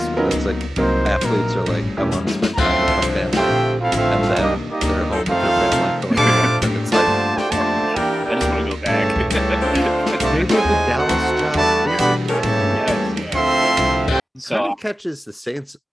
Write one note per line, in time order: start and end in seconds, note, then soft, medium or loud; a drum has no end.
0.00 0.30 D#2 medium
0.00 0.18 B2 medium
0.00 0.19 F#3 medium
0.00 0.19 A#3 medium
0.00 0.19 D#4 medium
0.00 0.29 F4 medium
0.16 0.30 F#3 medium
0.16 0.30 B3 medium
0.16 0.30 C#4 medium
0.16 0.31 D#4 medium
0.16 0.30 A#4 medium
0.31 0.75 C#2 loud
0.31 0.64 B2 medium
0.31 0.64 F#3 medium
0.31 0.64 A#3 medium
0.31 0.64 D#4 medium
0.31 kick soft
0.31 hi-hat pedal medium
0.31 ride medium
0.61 ride medium
0.76 1.20 C2 loud
0.76 1.08 C3 medium
0.76 1.04 F#3 medium
0.76 1.09 F#3 medium
0.76 1.05 A#3 medium
0.76 1.09 A#3 medium
0.76 1.04 C4 medium
0.76 1.04 D#4 medium
0.76 1.10 D#4 medium
0.76 1.04 A#4 medium
0.76 1.27 C5 medium
0.76 kick soft
0.76 ride medium
1.06 ride soft
1.21 1.65 A#1 medium
1.21 1.54 C3 medium
1.21 1.54 F#3 medium
1.21 1.54 A#3 medium
1.21 1.54 D#4 medium
1.21 kick soft
1.21 hi-hat pedal medium
1.21 ride medium
1.25 1.69 A#4 loud
1.66 1.84 A1 loud
1.66 1.98 A2 medium
1.66 1.99 G3 soft
1.66 1.99 C#4 medium
1.66 1.99 E4 medium
1.66 kick soft
1.66 ride medium
1.83 1.97 G1 medium
1.97 2.11 E1 medium
1.97 2.10 G3 medium
1.97 2.10 A3 medium
1.97 2.11 C#4 medium
1.97 2.10 E4 medium
1.97 2.11 G4 medium
2.11 2.40 E2 medium
2.11 2.44 A2 medium
2.11 2.44 G3 medium
2.11 2.44 C#4 medium
2.11 2.44 E4 medium
2.11 hi-hat pedal medium
2.27 snare medium
2.42 muted upright bass stroke soft
2.42 snare loud
2.54 3.01 D2 loud
2.54 2.88 D3 soft
2.54 2.89 F3 medium
2.54 3.02 C4 loud
2.54 2.58 A#5 medium
2.54 kick medium
2.58 3.03 F3 loud
2.58 3.03 A3 loud
2.58 2.89 C4 medium
2.58 2.89 E4 medium
2.58 3.03 A4 loud
2.58 3.03 E5 loud
2.58 3.03 F5 loud
2.58 3.03 C6 loud
2.58 snare soft
2.58 crash medium
2.88 3.45 F3 loud
2.88 3.44 D4 loud
2.88 3.44 E4 loud
2.88 3.45 C5 loud
2.88 kick medium
2.88 ride medium
3.02 3.46 C2 medium
3.02 3.34 D3 medium
3.02 3.34 F3 medium
3.02 3.34 C4 medium
3.02 3.34 E4 medium
3.02 kick soft
3.02 hi-hat pedal medium
3.02 ride medium
3.33 3.75 A3 loud
3.33 3.75 C4 loud
3.33 3.76 F4 loud
3.33 3.75 G4 loud
3.33 3.76 C5 loud
3.33 3.76 E5 loud
3.33 3.76 G5 loud
3.33 snare medium
3.33 ride medium
3.46 3.91 A#1 medium
3.46 3.78 D3 medium
3.46 3.79 F3 medium
3.46 3.79 C4 medium
3.46 3.79 E4 medium
3.80 3.93 A3 medium
3.80 3.94 C4 medium
3.80 3.94 E4 medium
3.80 3.93 F4 medium
3.80 3.95 A4 medium
3.80 3.94 F5 loud
3.92 4.36 A1 medium
3.92 4.24 D3 medium
3.92 4.24 F3 medium
3.92 4.35 A3 medium
3.92 4.24 C4 medium
3.92 4.35 C4 medium
3.92 4.24 E4 medium
3.92 4.35 F4 medium
3.92 kick soft
3.92 hi-hat pedal medium
3.92 ride medium
3.96 4.36 C4 medium
3.96 4.36 A4 medium
3.96 4.36 E5 medium
3.96 4.36 F5 loud
4.23 snare soft
4.36 4.65 C2 medium
4.36 4.68 C3 medium
4.36 4.69 D#3 medium
4.36 4.52 G3 medium
4.36 4.69 A#3 medium
4.36 4.52 A#3 medium
4.36 4.69 D4 medium
4.36 4.52 D#4 medium
4.36 kick soft
4.36 ride medium
4.41 4.54 A#3 medium
4.41 4.54 D4 medium
4.41 4.54 G4 medium
4.41 4.54 D#5 medium
4.67 5.10 G3 medium
4.67 5.10 A#3 medium
4.67 5.11 A#3 medium
4.67 5.10 D#4 medium
4.67 5.11 G4 medium
4.67 5.11 D5 medium
4.67 5.11 D#5 medium
4.67 muted upright bass stroke soft
4.81 5.25 D2 loud
4.81 5.13 C3 medium
4.81 5.13 D#3 medium
4.81 5.14 A#3 medium
4.81 5.14 D4 medium
4.81 kick soft
4.81 hi-hat pedal medium
4.81 ride medium
5.13 5.23 F3 loud
5.13 5.22 C4 medium
5.13 5.23 D#4 medium
5.13 5.23 A4 loud
5.26 5.58 F2 medium
5.26 5.41 F2 loud
5.26 5.58 D#3 medium
5.26 5.59 A3 medium
5.26 5.99 A3 loud
5.26 5.59 C4 medium
5.26 5.99 C4 loud
5.26 5.99 D#4 loud
5.26 5.98 F4 loud
5.26 5.99 A4 loud
5.26 5.99 C5 loud
5.26 5.99 F5 loud
5.26 kick soft
5.26 ride medium
5.41 5.56 D#2 medium
5.56 5.70 C2 medium
5.72 6.03 F2 medium
5.72 6.15 C3 loud
5.72 6.03 D#3 medium
5.72 6.04 A3 medium
5.72 6.04 C4 medium
5.72 kick soft
5.72 hi-hat pedal medium
5.72 ride medium
6.02 ride medium
6.16 6.60 A#2 medium
6.16 6.49 A#2 medium
6.16 6.59 F3 loud
6.16 6.86 G3 loud
6.16 6.49 A3 medium
6.16 6.59 A3 loud
6.16 6.86 C4 medium
6.16 6.86 D4 medium
6.16 6.59 D4 loud
6.16 6.49 D4 medium
6.16 6.49 G4 medium
6.16 6.85 A4 loud
6.16 6.58 C5 loud
6.16 6.58 F5 loud
6.16 6.58 A5 loud
6.16 6.58 D6 loud
6.16 kick soft
6.16 ride medium
6.61 6.89 A2 loud
6.61 6.93 A#2 medium
6.61 6.93 A3 medium
6.61 6.93 D4 medium
6.61 6.94 G4 medium
6.61 kick soft
6.61 hi-hat pedal medium
6.61 ride medium
6.92 7.34 D3 loud
6.92 7.34 F3 loud
6.92 7.34 A3 loud
6.92 7.33 F4 loud
6.92 7.33 C5 loud
6.92 7.34 D5 loud
6.92 7.33 A5 loud
6.92 muted upright bass stroke soft
6.92 snare medium
6.92 ride medium
7.06 7.34 G2 medium
7.06 7.38 A#2 soft
7.06 7.38 A3 medium
7.06 7.39 D4 medium
7.06 7.39 G4 medium
7.36 7.49 A3 medium
7.36 7.51 D4 medium
7.36 7.49 F4 medium
7.36 7.51 G4 medium
7.36 7.49 C5 medium
7.36 7.49 D5 medium
7.36 7.51 G5 loud
7.36 muted upright bass stroke soft
7.36 snare medium
7.50 7.79 F2 loud
7.50 7.83 A#2 medium
7.50 7.96 D3 medium
7.50 7.95 F3 loud
7.50 7.95 A3 medium
7.50 7.83 A3 medium
7.50 7.83 D4 medium
7.50 7.95 F4 medium
7.50 7.84 G4 medium
7.50 7.95 C5 loud
7.50 7.93 D5 medium
7.50 7.95 A5 loud
7.50 kick soft
7.50 hi-hat pedal medium
7.50 ride medium
7.82 muted upright bass stroke soft
7.94 8.24 E2 medium
7.94 8.28 E3 soft
7.94 8.65 G3 loud
7.94 8.25 A#3 medium
7.94 8.28 A#3 medium
7.94 8.24 D4 medium
7.94 8.65 D4 medium
7.94 8.29 D4 medium
7.94 8.23 E4 medium
7.94 8.66 E4 medium
7.94 8.24 G4 medium
7.94 8.23 A#4 medium
7.94 8.23 D5 loud
7.94 8.23 G5 loud
7.94 kick soft
7.94 ride medium
7.98 8.29 G4 medium
7.98 8.66 A#4 loud
8.24 8.68 A#3 medium
8.24 8.67 D4 medium
8.24 8.67 E4 medium
8.24 8.68 G4 medium
8.24 8.67 A#4 medium
8.24 8.67 D5 medium
8.24 8.67 G5 medium
8.24 muted upright bass stroke soft
8.40 8.84 D2 medium
8.40 8.72 E3 medium
8.40 8.73 A#3 medium
8.40 8.73 D4 medium
8.40 8.73 G4 medium
8.40 kick soft
8.40 hi-hat pedal medium
8.40 ride medium
8.71 ride medium
8.86 9.01 A1 medium
8.86 9.17 A2 medium
8.86 9.29 C#3 medium
8.86 9.29 E3 medium
8.86 9.17 G3 medium
8.86 9.29 A3 medium
8.86 9.18 C#4 medium
8.86 9.18 E4 medium
8.86 9.29 G4 medium
8.86 9.29 C#5 medium
8.86 9.28 E5 medium
8.86 9.28 A5 loud
8.86 kick soft
8.86 ride medium
9.01 9.15 G1 medium
9.16 9.30 E1 medium
9.16 kick medium
9.30 9.74 C#2 medium
9.30 9.62 A2 medium
9.30 9.73 C#3 medium
9.30 9.73 E3 medium
9.30 9.62 G3 medium
9.30 9.73 A3 medium
9.30 9.62 C#4 medium
9.30 9.63 E4 medium
9.30 9.74 G4 medium
9.30 9.74 C#5 medium
9.30 9.74 E5 medium
9.30 9.74 A5 medium
9.30 kick soft
9.30 hi-hat pedal medium
9.30 ride medium
9.60 10.18 F3 loud
9.60 10.18 C4 loud
9.60 10.18 D4 loud
9.60 10.17 C5 loud
9.75 10.19 D2 medium
9.75 10.07 D3 medium
9.75 10.19 A3 medium
9.75 10.07 A3 medium
9.75 10.20 C4 medium
9.75 10.08 C4 medium
9.75 10.21 D4 medium
9.75 10.20 F4 medium
9.75 10.08 F4 medium
9.75 10.22 A4 medium
9.75 10.21 C5 medium
9.75 10.21 F5 loud
9.75 kick soft
9.75 ride medium
10.06 snare medium
10.20 10.48 C2 medium
10.20 10.34 C3 medium
10.20 10.52 D3 medium
10.20 10.33 F3 medium
10.20 10.34 A3 medium
10.20 10.52 A3 medium
10.20 10.52 C4 medium
10.20 10.52 F4 medium
10.20 10.36 F4 medium
10.20 10.36 C5 medium
10.20 10.35 D5 medium
10.20 10.36 A5 medium
10.20 kick soft
10.20 hi-hat pedal medium
10.20 ride medium
10.49 10.91 A2 medium
10.49 10.91 C3 medium
10.49 10.60 F#3 loud
10.49 10.92 G#3 medium
10.49 10.61 C4 loud
10.49 10.60 D#4 loud
10.49 10.60 A4 loud
10.49 muted upright bass stroke soft
10.49 snare loud
10.49 ride medium
10.53 10.94 F#4 medium
10.53 10.94 C5 medium
10.53 10.93 D#5 medium
10.53 10.94 G#5 loud
10.64 11.08 D#2 medium
10.64 10.96 D#3 medium
10.64 10.96 A3 medium
10.64 10.96 C4 medium
10.64 10.97 F#4 medium
10.93 11.50 A3 medium
10.93 11.50 C4 medium
10.93 11.52 D#4 medium
10.93 11.50 F#4 medium
10.93 11.51 F#5 loud
10.97 11.52 A4 loud
10.97 11.52 C5 medium
11.09 11.53 D2 medium
11.09 11.41 D#3 medium
11.09 11.41 A3 medium
11.09 11.41 C4 medium
11.09 11.41 F#4 medium
11.09 kick soft
11.09 hi-hat pedal medium
11.09 ride medium
11.39 ride medium
11.54 11.98 E2 medium
11.54 11.86 E3 medium
11.54 11.86 G3 medium
11.54 11.82 A3 loud
11.54 11.86 D4 medium
11.54 11.83 F#4 loud
11.54 11.87 F#4 medium
11.54 11.83 B4 loud
11.54 11.83 D5 loud
11.54 11.83 A5 loud
11.54 kick soft
11.54 ride medium
11.85 11.97 D3 medium
11.85 11.97 G3 medium
11.85 11.97 B3 medium
11.85 11.99 G4 medium
11.85 11.99 D5 medium
11.85 11.99 F#5 loud
11.85 11.99 B5 loud
11.98 12.42 B2 medium
11.98 12.12 D3 medium
11.98 12.30 E3 medium
11.98 12.12 G3 medium
11.98 12.31 G3 medium
11.98 12.12 B3 medium
11.98 12.31 D4 medium
11.98 12.31 F#4 medium
11.98 12.14 G4 medium
11.98 12.14 D5 medium
11.98 12.13 F#5 medium
11.98 12.14 B5 loud
11.98 kick soft
11.98 hi-hat pedal medium
11.98 ride medium
12.28 13.15 C#3 medium
12.28 13.15 E3 medium
12.28 13.15 A3 medium
12.28 12.39 A3 loud
12.28 12.39 C#4 medium
12.28 12.39 G4 loud
12.28 13.15 G4 medium
12.28 12.39 A#4 loud
12.28 13.15 C#5 medium
12.28 13.15 E5 medium
12.28 13.15 A5 loud
12.28 ride medium
12.43 12.58 A2 loud
12.43 12.75 A2 soft
12.43 12.75 G3 medium
12.43 12.76 A#3 medium
12.43 12.76 C#4 medium
12.43 kick soft
12.43 ride medium
12.58 12.72 G2 medium
12.72 12.87 E2 medium
12.87 13.32 E2 medium
12.87 13.20 A2 medium
12.87 13.20 G3 medium
12.87 13.20 A#3 medium
12.87 13.20 C#4 medium
12.87 kick soft
12.87 hi-hat pedal medium
12.87 ride medium
13.17 ride medium
13.32 13.76 D2 loud
13.32 13.64 D3 medium
13.32 13.65 F3 medium
13.32 14.05 F3 loud
13.32 14.05 A3 loud
13.32 13.65 C4 medium
13.32 14.05 C4 loud
13.32 13.65 E4 medium
13.32 14.05 A4 loud
13.32 14.05 E5 loud
13.32 14.05 F5 loud
13.32 14.05 C6 loud
13.32 kick soft
13.32 ride medium
13.62 13.72 F3 loud
13.62 13.73 D4 medium
13.62 13.72 E4 medium
13.62 13.73 C5 loud
13.77 14.20 C2 loud
13.77 14.09 D3 medium
13.77 14.10 F3 medium
13.77 14.10 C4 medium
13.77 14.10 E4 medium
13.77 kick soft
13.77 hi-hat pedal medium
13.77 ride medium
14.08 14.20 A3 loud
14.08 14.20 C4 medium
14.08 14.20 F4 medium
14.08 14.20 G4 loud
14.08 14.20 C5 loud
14.08 14.20 E5 medium
14.08 14.20 G5 loud
14.08 kick medium
14.08 crash medium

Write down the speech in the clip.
Sp- it's like athletes are like, I want to spend time with my family, and then they're home with their family for like a month, and it's like I just want to go back. maybe the Dallas job is a good idea. yes, yes. kind So of catches the Saints